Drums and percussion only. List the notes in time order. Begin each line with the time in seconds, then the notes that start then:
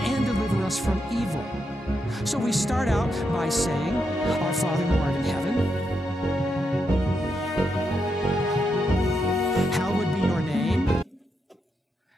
0.16 taiko low-mid
0.33 taiko
0.50 taiko low-mid
0.84 taiko
1.19 taiko low-mid
1.86 taiko
2.03 taiko low-mid
2.21 taiko low-mid
2.38 taiko high
2.55 taiko mid
2.72 taiko low
2.88 taiko, tam-tam
3.06 taiko mid
4.41 taiko mid
4.58 taiko mid
4.74 taiko mid
4.90 taiko
5.07 taiko mid
6.39 taiko mid
6.56 taiko mid
6.73 taiko mid
6.89 taiko
7.06 taiko mid
8.39 taiko mid
8.56 taiko mid
8.72 taiko mid
8.89 taiko
9.06 taiko mid
10.37 taiko mid
10.54 taiko high
10.71 taiko low
10.87 taiko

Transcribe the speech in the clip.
and deliver us from evil. So we start out by saying, Our Father who art in heaven, hallowed be your name.